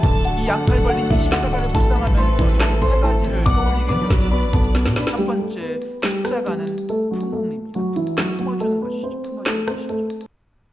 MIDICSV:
0, 0, Header, 1, 7, 480
1, 0, Start_track
1, 0, Tempo, 428571
1, 37, Time_signature, 4, 2, 24, 8
1, 11495, End_track
2, 0, Start_track
2, 0, Title_t, "Violin section"
2, 0, Program_c, 0, 48
2, 38, Note_on_c, 0, 81, 116
2, 488, Note_off_c, 0, 81, 0
2, 515, Note_on_c, 0, 78, 96
2, 1911, Note_off_c, 0, 78, 0
2, 2438, Note_on_c, 0, 71, 87
2, 3114, Note_off_c, 0, 71, 0
2, 3158, Note_on_c, 0, 72, 78
2, 3385, Note_off_c, 0, 72, 0
2, 3877, Note_on_c, 0, 78, 111
2, 4328, Note_off_c, 0, 78, 0
2, 4357, Note_on_c, 0, 74, 96
2, 5752, Note_off_c, 0, 74, 0
2, 11495, End_track
3, 0, Start_track
3, 0, Title_t, "Grand piano"
3, 0, Program_c, 1, 0
3, 40, Note_on_c, 1, 81, 106
3, 49, Note_on_c, 1, 69, 84
3, 232, Note_off_c, 1, 81, 0
3, 238, Note_off_c, 1, 69, 0
3, 280, Note_on_c, 1, 78, 80
3, 289, Note_on_c, 1, 66, 59
3, 472, Note_off_c, 1, 78, 0
3, 477, Note_off_c, 1, 66, 0
3, 519, Note_on_c, 1, 81, 79
3, 528, Note_on_c, 1, 69, 58
3, 969, Note_off_c, 1, 81, 0
3, 974, Note_off_c, 1, 69, 0
3, 999, Note_on_c, 1, 78, 89
3, 1008, Note_on_c, 1, 66, 71
3, 1192, Note_off_c, 1, 78, 0
3, 1197, Note_off_c, 1, 66, 0
3, 1235, Note_on_c, 1, 76, 82
3, 1244, Note_on_c, 1, 64, 69
3, 1429, Note_off_c, 1, 76, 0
3, 1434, Note_off_c, 1, 64, 0
3, 1479, Note_on_c, 1, 78, 83
3, 1488, Note_on_c, 1, 66, 62
3, 1672, Note_off_c, 1, 78, 0
3, 1677, Note_off_c, 1, 66, 0
3, 1711, Note_on_c, 1, 78, 89
3, 1720, Note_on_c, 1, 66, 65
3, 1907, Note_off_c, 1, 78, 0
3, 1912, Note_off_c, 1, 66, 0
3, 1955, Note_on_c, 1, 81, 115
3, 1964, Note_on_c, 1, 69, 89
3, 2149, Note_off_c, 1, 81, 0
3, 2154, Note_off_c, 1, 69, 0
3, 2195, Note_on_c, 1, 83, 84
3, 2204, Note_on_c, 1, 71, 61
3, 2390, Note_off_c, 1, 83, 0
3, 2395, Note_off_c, 1, 71, 0
3, 2435, Note_on_c, 1, 84, 85
3, 2444, Note_on_c, 1, 72, 64
3, 2887, Note_off_c, 1, 84, 0
3, 2892, Note_off_c, 1, 72, 0
3, 2919, Note_on_c, 1, 81, 87
3, 2928, Note_on_c, 1, 69, 69
3, 3112, Note_off_c, 1, 81, 0
3, 3117, Note_off_c, 1, 69, 0
3, 3154, Note_on_c, 1, 84, 80
3, 3163, Note_on_c, 1, 72, 65
3, 3349, Note_off_c, 1, 84, 0
3, 3354, Note_off_c, 1, 72, 0
3, 3400, Note_on_c, 1, 81, 90
3, 3409, Note_on_c, 1, 69, 68
3, 3850, Note_off_c, 1, 81, 0
3, 3855, Note_off_c, 1, 69, 0
3, 3872, Note_on_c, 1, 86, 124
3, 3881, Note_on_c, 1, 74, 91
3, 4067, Note_off_c, 1, 86, 0
3, 4073, Note_off_c, 1, 74, 0
3, 4118, Note_on_c, 1, 83, 85
3, 4127, Note_on_c, 1, 71, 67
3, 4311, Note_off_c, 1, 83, 0
3, 4317, Note_off_c, 1, 71, 0
3, 4355, Note_on_c, 1, 86, 83
3, 4364, Note_on_c, 1, 74, 59
3, 4807, Note_off_c, 1, 86, 0
3, 4812, Note_off_c, 1, 74, 0
3, 4833, Note_on_c, 1, 83, 92
3, 4842, Note_on_c, 1, 71, 69
3, 5028, Note_off_c, 1, 83, 0
3, 5034, Note_off_c, 1, 71, 0
3, 5072, Note_on_c, 1, 81, 78
3, 5081, Note_on_c, 1, 69, 57
3, 5525, Note_off_c, 1, 81, 0
3, 5530, Note_off_c, 1, 69, 0
3, 5558, Note_on_c, 1, 83, 72
3, 5567, Note_on_c, 1, 71, 59
3, 5751, Note_off_c, 1, 83, 0
3, 5756, Note_off_c, 1, 71, 0
3, 5801, Note_on_c, 1, 67, 112
3, 5810, Note_on_c, 1, 55, 88
3, 5993, Note_off_c, 1, 67, 0
3, 5998, Note_off_c, 1, 55, 0
3, 6036, Note_on_c, 1, 69, 77
3, 6045, Note_on_c, 1, 57, 59
3, 6230, Note_off_c, 1, 69, 0
3, 6235, Note_off_c, 1, 57, 0
3, 6275, Note_on_c, 1, 71, 78
3, 6284, Note_on_c, 1, 59, 68
3, 6727, Note_off_c, 1, 71, 0
3, 6732, Note_off_c, 1, 59, 0
3, 6760, Note_on_c, 1, 67, 84
3, 6769, Note_on_c, 1, 55, 68
3, 6952, Note_off_c, 1, 67, 0
3, 6957, Note_off_c, 1, 55, 0
3, 6997, Note_on_c, 1, 71, 88
3, 7005, Note_on_c, 1, 59, 65
3, 7191, Note_off_c, 1, 71, 0
3, 7195, Note_off_c, 1, 59, 0
3, 7242, Note_on_c, 1, 67, 69
3, 7250, Note_on_c, 1, 55, 55
3, 7691, Note_off_c, 1, 67, 0
3, 7695, Note_off_c, 1, 55, 0
3, 7721, Note_on_c, 1, 69, 102
3, 7729, Note_on_c, 1, 57, 83
3, 7913, Note_off_c, 1, 69, 0
3, 7918, Note_off_c, 1, 57, 0
3, 7960, Note_on_c, 1, 66, 79
3, 7969, Note_on_c, 1, 54, 55
3, 8152, Note_off_c, 1, 66, 0
3, 8158, Note_off_c, 1, 54, 0
3, 8200, Note_on_c, 1, 69, 78
3, 8209, Note_on_c, 1, 57, 58
3, 8650, Note_off_c, 1, 69, 0
3, 8655, Note_off_c, 1, 57, 0
3, 8680, Note_on_c, 1, 66, 87
3, 8689, Note_on_c, 1, 54, 69
3, 8872, Note_off_c, 1, 66, 0
3, 8878, Note_off_c, 1, 54, 0
3, 8916, Note_on_c, 1, 64, 81
3, 8925, Note_on_c, 1, 52, 65
3, 9110, Note_off_c, 1, 64, 0
3, 9115, Note_off_c, 1, 52, 0
3, 9161, Note_on_c, 1, 66, 80
3, 9170, Note_on_c, 1, 54, 62
3, 9353, Note_off_c, 1, 66, 0
3, 9359, Note_off_c, 1, 54, 0
3, 9393, Note_on_c, 1, 66, 85
3, 9401, Note_on_c, 1, 54, 64
3, 9588, Note_off_c, 1, 66, 0
3, 9593, Note_off_c, 1, 54, 0
3, 9635, Note_on_c, 1, 69, 110
3, 9644, Note_on_c, 1, 57, 88
3, 9830, Note_off_c, 1, 69, 0
3, 9835, Note_off_c, 1, 57, 0
3, 9874, Note_on_c, 1, 71, 82
3, 9883, Note_on_c, 1, 59, 57
3, 10069, Note_off_c, 1, 71, 0
3, 10074, Note_off_c, 1, 59, 0
3, 10115, Note_on_c, 1, 72, 82
3, 10124, Note_on_c, 1, 60, 61
3, 10567, Note_off_c, 1, 72, 0
3, 10572, Note_off_c, 1, 60, 0
3, 10598, Note_on_c, 1, 69, 87
3, 10607, Note_on_c, 1, 57, 67
3, 10791, Note_off_c, 1, 69, 0
3, 10796, Note_off_c, 1, 57, 0
3, 10833, Note_on_c, 1, 72, 78
3, 10842, Note_on_c, 1, 60, 63
3, 11028, Note_off_c, 1, 72, 0
3, 11034, Note_off_c, 1, 60, 0
3, 11079, Note_on_c, 1, 69, 88
3, 11088, Note_on_c, 1, 57, 63
3, 11495, Note_off_c, 1, 57, 0
3, 11495, Note_off_c, 1, 69, 0
3, 11495, End_track
4, 0, Start_track
4, 0, Title_t, "String section"
4, 0, Program_c, 2, 48
4, 37, Note_on_c, 2, 54, 83
4, 37, Note_on_c, 2, 62, 77
4, 37, Note_on_c, 2, 69, 96
4, 38, Note_on_c, 2, 57, 76
4, 1938, Note_off_c, 2, 54, 0
4, 1938, Note_off_c, 2, 62, 0
4, 1956, Note_on_c, 2, 52, 83
4, 1957, Note_on_c, 2, 60, 81
4, 3839, Note_off_c, 2, 57, 0
4, 3839, Note_off_c, 2, 69, 0
4, 3857, Note_off_c, 2, 52, 0
4, 3858, Note_off_c, 2, 60, 0
4, 3877, Note_on_c, 2, 54, 84
4, 3877, Note_on_c, 2, 59, 78
4, 3877, Note_on_c, 2, 71, 94
4, 3878, Note_on_c, 2, 62, 77
4, 5778, Note_off_c, 2, 54, 0
4, 5778, Note_off_c, 2, 59, 0
4, 5778, Note_off_c, 2, 62, 0
4, 5778, Note_off_c, 2, 71, 0
4, 11495, End_track
5, 0, Start_track
5, 0, Title_t, "Felt piano"
5, 0, Program_c, 3, 0
5, 0, Control_c, 3, 64, 127
5, 36, Note_on_c, 3, 50, 89
5, 53, Control_c, 3, 64, 0
5, 264, Control_c, 3, 64, 127
5, 501, Note_off_c, 3, 50, 0
5, 518, Note_on_c, 3, 50, 80
5, 760, Note_on_c, 3, 57, 91
5, 976, Note_off_c, 3, 50, 0
5, 993, Note_on_c, 3, 50, 78
5, 1239, Note_on_c, 3, 62, 81
5, 1458, Note_off_c, 3, 50, 0
5, 1475, Note_on_c, 3, 50, 91
5, 1714, Note_on_c, 3, 74, 85
5, 1952, Note_on_c, 3, 45, 93
5, 1955, Note_off_c, 3, 74, 0
5, 1956, Note_off_c, 3, 50, 0
5, 1958, Note_off_c, 3, 57, 0
5, 1958, Note_off_c, 3, 62, 0
5, 1969, Control_c, 3, 64, 0
5, 2196, Control_c, 3, 64, 127
5, 2416, Note_off_c, 3, 45, 0
5, 2433, Note_on_c, 3, 45, 80
5, 2675, Note_on_c, 3, 52, 96
5, 2901, Note_off_c, 3, 45, 0
5, 2918, Note_on_c, 3, 45, 79
5, 3158, Note_on_c, 3, 57, 78
5, 3385, Note_off_c, 3, 45, 0
5, 3402, Note_on_c, 3, 45, 95
5, 3635, Note_on_c, 3, 60, 88
5, 3875, Note_on_c, 3, 47, 96
5, 3876, Note_off_c, 3, 52, 0
5, 3876, Note_off_c, 3, 60, 0
5, 3877, Note_off_c, 3, 57, 0
5, 3879, Note_off_c, 3, 45, 0
5, 3891, Control_c, 3, 64, 0
5, 4113, Control_c, 3, 64, 127
5, 4343, Note_off_c, 3, 47, 0
5, 4360, Note_on_c, 3, 47, 78
5, 4599, Note_on_c, 3, 54, 99
5, 4824, Note_off_c, 3, 47, 0
5, 4841, Note_on_c, 3, 47, 71
5, 5079, Note_on_c, 3, 59, 85
5, 5300, Note_off_c, 3, 47, 0
5, 5317, Note_on_c, 3, 47, 88
5, 5555, Note_on_c, 3, 62, 83
5, 5796, Note_off_c, 3, 62, 0
5, 5797, Note_off_c, 3, 47, 0
5, 5798, Note_off_c, 3, 54, 0
5, 5798, Note_off_c, 3, 59, 0
5, 5809, Control_c, 3, 64, 0
5, 11495, End_track
6, 0, Start_track
6, 0, Title_t, "808-style bass"
6, 0, Program_c, 4, 38
6, 37, Note_on_c, 4, 26, 106
6, 397, Note_on_c, 4, 24, 97
6, 414, Note_off_c, 4, 26, 0
6, 511, Note_off_c, 4, 24, 0
6, 756, Note_on_c, 4, 26, 104
6, 987, Note_off_c, 4, 26, 0
6, 1237, Note_on_c, 4, 38, 108
6, 1597, Note_on_c, 4, 24, 101
6, 1614, Note_off_c, 4, 38, 0
6, 1939, Note_off_c, 4, 24, 0
6, 1957, Note_on_c, 4, 33, 112
6, 2197, Note_on_c, 4, 36, 100
6, 2214, Note_off_c, 4, 33, 0
6, 2311, Note_off_c, 4, 36, 0
6, 2318, Note_on_c, 4, 33, 98
6, 2663, Note_off_c, 4, 33, 0
6, 2677, Note_on_c, 4, 33, 100
6, 3138, Note_off_c, 4, 33, 0
6, 3158, Note_on_c, 4, 33, 109
6, 3517, Note_on_c, 4, 31, 96
6, 3534, Note_off_c, 4, 33, 0
6, 3697, Note_on_c, 4, 33, 103
6, 3713, Note_off_c, 4, 31, 0
6, 3868, Note_off_c, 4, 33, 0
6, 3877, Note_on_c, 4, 35, 105
6, 4356, Note_on_c, 4, 54, 102
6, 4373, Note_off_c, 4, 35, 0
6, 4585, Note_off_c, 4, 54, 0
6, 4597, Note_on_c, 4, 35, 104
6, 4957, Note_on_c, 4, 33, 97
6, 4974, Note_off_c, 4, 35, 0
6, 5071, Note_off_c, 4, 33, 0
6, 5077, Note_on_c, 4, 35, 107
6, 5437, Note_on_c, 4, 47, 96
6, 5454, Note_off_c, 4, 35, 0
6, 5551, Note_off_c, 4, 47, 0
6, 11495, End_track
7, 0, Start_track
7, 0, Title_t, "Drums"
7, 37, Note_on_c, 9, 36, 111
7, 37, Note_on_c, 9, 42, 81
7, 149, Note_off_c, 9, 36, 0
7, 149, Note_off_c, 9, 42, 0
7, 274, Note_on_c, 9, 42, 74
7, 386, Note_off_c, 9, 42, 0
7, 515, Note_on_c, 9, 42, 78
7, 627, Note_off_c, 9, 42, 0
7, 756, Note_on_c, 9, 36, 101
7, 868, Note_off_c, 9, 36, 0
7, 874, Note_on_c, 9, 42, 79
7, 986, Note_off_c, 9, 42, 0
7, 1237, Note_on_c, 9, 36, 84
7, 1349, Note_off_c, 9, 36, 0
7, 1361, Note_on_c, 9, 42, 80
7, 1473, Note_off_c, 9, 42, 0
7, 1478, Note_on_c, 9, 38, 109
7, 1483, Note_on_c, 9, 39, 89
7, 1590, Note_off_c, 9, 38, 0
7, 1595, Note_off_c, 9, 39, 0
7, 1600, Note_on_c, 9, 42, 88
7, 1712, Note_off_c, 9, 42, 0
7, 1717, Note_on_c, 9, 42, 67
7, 1777, Note_off_c, 9, 42, 0
7, 1777, Note_on_c, 9, 42, 71
7, 1837, Note_off_c, 9, 42, 0
7, 1837, Note_on_c, 9, 42, 69
7, 1898, Note_off_c, 9, 42, 0
7, 1898, Note_on_c, 9, 42, 67
7, 1956, Note_off_c, 9, 42, 0
7, 1956, Note_on_c, 9, 42, 84
7, 1957, Note_on_c, 9, 36, 107
7, 2068, Note_off_c, 9, 42, 0
7, 2069, Note_off_c, 9, 36, 0
7, 2194, Note_on_c, 9, 42, 74
7, 2306, Note_off_c, 9, 42, 0
7, 2318, Note_on_c, 9, 36, 99
7, 2430, Note_off_c, 9, 36, 0
7, 2436, Note_on_c, 9, 42, 79
7, 2548, Note_off_c, 9, 42, 0
7, 2677, Note_on_c, 9, 36, 102
7, 2789, Note_off_c, 9, 36, 0
7, 2795, Note_on_c, 9, 42, 80
7, 2907, Note_off_c, 9, 42, 0
7, 2917, Note_on_c, 9, 38, 125
7, 2922, Note_on_c, 9, 39, 99
7, 3029, Note_off_c, 9, 38, 0
7, 3034, Note_off_c, 9, 39, 0
7, 3158, Note_on_c, 9, 36, 82
7, 3161, Note_on_c, 9, 42, 86
7, 3270, Note_off_c, 9, 36, 0
7, 3273, Note_off_c, 9, 42, 0
7, 3281, Note_on_c, 9, 42, 73
7, 3393, Note_off_c, 9, 42, 0
7, 3634, Note_on_c, 9, 42, 91
7, 3746, Note_off_c, 9, 42, 0
7, 3876, Note_on_c, 9, 42, 79
7, 3877, Note_on_c, 9, 36, 108
7, 3988, Note_off_c, 9, 42, 0
7, 3989, Note_off_c, 9, 36, 0
7, 4114, Note_on_c, 9, 42, 76
7, 4226, Note_off_c, 9, 42, 0
7, 4355, Note_on_c, 9, 42, 79
7, 4467, Note_off_c, 9, 42, 0
7, 4596, Note_on_c, 9, 36, 103
7, 4597, Note_on_c, 9, 38, 66
7, 4708, Note_off_c, 9, 36, 0
7, 4709, Note_off_c, 9, 38, 0
7, 4715, Note_on_c, 9, 42, 76
7, 4827, Note_off_c, 9, 42, 0
7, 5077, Note_on_c, 9, 36, 84
7, 5189, Note_off_c, 9, 36, 0
7, 5201, Note_on_c, 9, 42, 79
7, 5313, Note_off_c, 9, 42, 0
7, 5318, Note_on_c, 9, 38, 61
7, 5430, Note_off_c, 9, 38, 0
7, 5438, Note_on_c, 9, 38, 67
7, 5442, Note_on_c, 9, 42, 83
7, 5550, Note_off_c, 9, 38, 0
7, 5554, Note_off_c, 9, 42, 0
7, 5558, Note_on_c, 9, 38, 98
7, 5558, Note_on_c, 9, 42, 50
7, 5637, Note_off_c, 9, 42, 0
7, 5637, Note_on_c, 9, 42, 67
7, 5670, Note_off_c, 9, 38, 0
7, 5677, Note_on_c, 9, 38, 99
7, 5718, Note_off_c, 9, 42, 0
7, 5718, Note_on_c, 9, 42, 85
7, 5789, Note_off_c, 9, 38, 0
7, 5796, Note_off_c, 9, 42, 0
7, 5796, Note_on_c, 9, 42, 83
7, 5908, Note_off_c, 9, 42, 0
7, 6515, Note_on_c, 9, 42, 76
7, 6627, Note_off_c, 9, 42, 0
7, 6750, Note_on_c, 9, 42, 73
7, 6756, Note_on_c, 9, 38, 121
7, 6761, Note_on_c, 9, 39, 93
7, 6862, Note_off_c, 9, 42, 0
7, 6868, Note_off_c, 9, 38, 0
7, 6873, Note_off_c, 9, 39, 0
7, 6997, Note_on_c, 9, 37, 97
7, 7000, Note_on_c, 9, 42, 83
7, 7109, Note_off_c, 9, 37, 0
7, 7112, Note_off_c, 9, 42, 0
7, 7240, Note_on_c, 9, 42, 78
7, 7352, Note_off_c, 9, 42, 0
7, 7474, Note_on_c, 9, 42, 90
7, 7586, Note_off_c, 9, 42, 0
7, 7593, Note_on_c, 9, 42, 72
7, 7705, Note_off_c, 9, 42, 0
7, 7716, Note_on_c, 9, 42, 79
7, 7828, Note_off_c, 9, 42, 0
7, 8071, Note_on_c, 9, 42, 72
7, 8183, Note_off_c, 9, 42, 0
7, 8670, Note_on_c, 9, 42, 75
7, 8782, Note_off_c, 9, 42, 0
7, 8918, Note_on_c, 9, 42, 68
7, 9030, Note_off_c, 9, 42, 0
7, 9038, Note_on_c, 9, 42, 65
7, 9150, Note_off_c, 9, 42, 0
7, 9159, Note_on_c, 9, 38, 113
7, 9164, Note_on_c, 9, 39, 85
7, 9271, Note_off_c, 9, 38, 0
7, 9276, Note_off_c, 9, 39, 0
7, 9395, Note_on_c, 9, 42, 85
7, 9507, Note_off_c, 9, 42, 0
7, 9636, Note_on_c, 9, 42, 80
7, 9748, Note_off_c, 9, 42, 0
7, 10355, Note_on_c, 9, 42, 74
7, 10467, Note_off_c, 9, 42, 0
7, 10590, Note_on_c, 9, 42, 74
7, 10596, Note_on_c, 9, 38, 120
7, 10601, Note_on_c, 9, 39, 98
7, 10702, Note_off_c, 9, 42, 0
7, 10708, Note_off_c, 9, 38, 0
7, 10713, Note_off_c, 9, 39, 0
7, 10836, Note_on_c, 9, 37, 98
7, 10840, Note_on_c, 9, 42, 85
7, 10948, Note_off_c, 9, 37, 0
7, 10952, Note_off_c, 9, 42, 0
7, 11079, Note_on_c, 9, 42, 77
7, 11191, Note_off_c, 9, 42, 0
7, 11314, Note_on_c, 9, 42, 90
7, 11426, Note_off_c, 9, 42, 0
7, 11434, Note_on_c, 9, 42, 72
7, 11495, Note_off_c, 9, 42, 0
7, 11495, End_track
0, 0, End_of_file